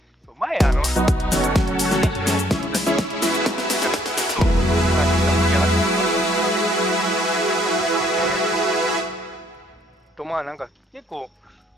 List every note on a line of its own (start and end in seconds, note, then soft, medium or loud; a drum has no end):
0.60 0.94 B1 medium
0.60 0.71 F#3 medium
0.60 2.49 F#3 medium
0.60 0.71 B3 medium
0.60 1.55 B3 medium
0.60 1.55 D#4 medium
0.60 0.73 D#4 medium
0.60 0.72 D#4 medium
0.60 0.73 F#4 medium
0.60 0.72 F#4 medium
0.60 0.73 B4 medium
0.60 0.73 D#5 medium
0.60 0.73 F#5 loud
0.60 kick loud
0.60 snare soft
0.60 closed hi-hat medium
0.60 riser medium
0.60 shaker soft
0.72 closed hi-hat soft
0.84 open hi-hat loud
0.84 shaker medium
0.96 1.29 B1 medium
0.96 1.03 F#3 medium
0.96 1.03 B3 medium
0.96 1.29 D#4 medium
0.96 1.03 D#4 medium
0.96 1.29 F#4 medium
0.96 1.03 F#4 loud
0.96 1.29 B4 medium
0.96 1.29 D#5 medium
0.96 1.29 F#5 loud
0.96 closed hi-hat soft
0.96 shaker soft
1.08 kick loud
1.08 closed hi-hat medium
1.08 shaker soft
1.20 closed hi-hat soft
1.31 1.65 F#1 loud
1.31 1.43 F#3 medium
1.31 1.43 B3 medium
1.31 1.65 C#4 medium
1.31 1.43 D#4 medium
1.31 1.65 F#4 medium
1.31 1.43 F#4 medium
1.31 1.65 A4 medium
1.31 1.65 C#5 medium
1.31 1.65 F#5 loud
1.31 snare medium
1.31 open hi-hat medium
1.31 shaker medium
1.44 closed hi-hat soft
1.44 shaker soft
1.55 1.88 F#3 medium
1.55 1.88 A3 medium
1.55 2.50 C#4 medium
1.55 1.89 C#4 medium
1.55 1.89 F#4 medium
1.55 2.50 A4 medium
1.55 kick loud
1.55 snare medium
1.55 closed hi-hat medium
1.55 shaker soft
1.68 2.13 F#1 medium
1.68 2.12 C#4 medium
1.68 2.12 F#4 medium
1.68 2.12 A4 medium
1.68 2.12 C#5 medium
1.68 2.12 F#5 medium
1.68 closed hi-hat soft
1.79 open hi-hat loud
1.79 shaker medium
1.91 1.98 F#3 medium
1.91 1.98 A3 medium
1.91 1.98 C#4 medium
1.91 1.99 F#4 loud
1.91 snare medium
1.91 closed hi-hat soft
1.91 shaker soft
2.03 kick loud
2.03 closed hi-hat medium
2.03 shaker soft
2.15 2.48 F#2 loud
2.15 2.35 C#4 medium
2.15 2.35 F#4 medium
2.15 2.35 A4 medium
2.15 2.35 C#5 medium
2.15 2.35 G#5 medium
2.15 closed hi-hat soft
2.27 2.34 F#3 medium
2.27 2.34 A3 medium
2.27 2.34 C#4 medium
2.27 2.34 G#4 medium
2.27 snare medium
2.27 open hi-hat medium
2.27 shaker medium
2.39 closed hi-hat soft
2.39 shaker soft
2.50 2.84 C#2 loud
2.50 3.45 C#3 medium
2.50 2.62 E3 medium
2.50 2.62 G#3 medium
2.50 4.39 G#3 medium
2.50 2.63 C#4 medium
2.50 2.62 C#4 medium
2.50 2.63 E4 medium
2.50 4.39 E4 medium
2.50 2.62 E4 medium
2.50 2.63 G#4 medium
2.50 2.63 C#5 medium
2.50 2.63 E5 loud
2.50 kick loud
2.50 snare medium
2.50 closed hi-hat medium
2.50 shaker soft
2.63 closed hi-hat soft
2.75 snare medium
2.75 open hi-hat loud
2.75 shaker medium
2.86 3.20 C#2 medium
2.86 2.93 E3 loud
2.86 2.93 G#3 medium
2.86 3.19 C#4 medium
2.86 2.94 C#4 medium
2.86 3.19 E4 medium
2.86 2.94 E4 loud
2.86 3.19 G#4 medium
2.86 3.19 C#5 medium
2.86 3.19 E5 medium
2.86 closed hi-hat soft
2.86 shaker soft
2.98 kick loud
2.98 snare medium
2.98 closed hi-hat medium
2.98 shaker soft
3.10 closed hi-hat soft
3.22 3.56 E2 loud
3.22 3.33 E3 medium
3.22 3.33 G#3 medium
3.22 3.33 C#4 medium
3.22 3.55 E4 medium
3.22 3.34 E4 medium
3.22 3.55 F#4 medium
3.22 3.55 G#4 medium
3.22 3.55 B4 medium
3.22 3.55 E5 loud
3.22 snare medium
3.22 open hi-hat loud
3.22 shaker medium
3.34 closed hi-hat soft
3.34 shaker soft
3.45 3.79 F#3 medium
3.45 4.40 F#3 medium
3.45 3.79 G#3 medium
3.45 3.79 B3 medium
3.45 3.79 E4 medium
3.45 kick loud
3.45 snare loud
3.45 closed hi-hat medium
3.45 shaker soft
3.58 4.03 E2 medium
3.58 4.03 E4 medium
3.58 4.03 F#4 medium
3.58 4.03 G#4 medium
3.58 4.03 B4 medium
3.58 4.03 E5 medium
3.58 snare medium
3.58 closed hi-hat soft
3.70 snare loud
3.70 open hi-hat loud
3.70 shaker medium
3.81 3.88 F#3 medium
3.81 3.89 G#3 medium
3.81 3.89 B3 medium
3.81 3.89 E4 loud
3.81 snare medium
3.81 closed hi-hat soft
3.81 shaker soft
3.94 kick loud
3.94 snare loud
3.94 closed hi-hat medium
3.94 shaker soft
4.06 4.39 E2 loud
4.06 4.25 E4 medium
4.06 4.25 F#4 medium
4.06 4.25 G#4 medium
4.06 4.25 B4 medium
4.06 4.25 F#5 medium
4.06 snare medium
4.06 closed hi-hat soft
4.17 4.24 F#3 medium
4.17 4.24 G#3 medium
4.17 4.25 B3 medium
4.17 4.25 F#4 medium
4.17 snare loud
4.17 open hi-hat loud
4.17 shaker medium
4.29 snare loud
4.29 closed hi-hat soft
4.29 shaker soft
4.40 5.80 E2 loud
4.40 9.00 F#3 medium
4.40 8.98 F#3 medium
4.40 9.01 G#3 medium
4.40 8.98 G#3 medium
4.40 9.02 B3 medium
4.40 8.98 E4 medium
4.40 9.03 E4 medium
4.40 8.98 F#4 medium
4.40 8.98 G#4 medium
4.40 8.98 B4 medium
4.40 8.98 E5 loud
4.40 kick loud
4.40 impact medium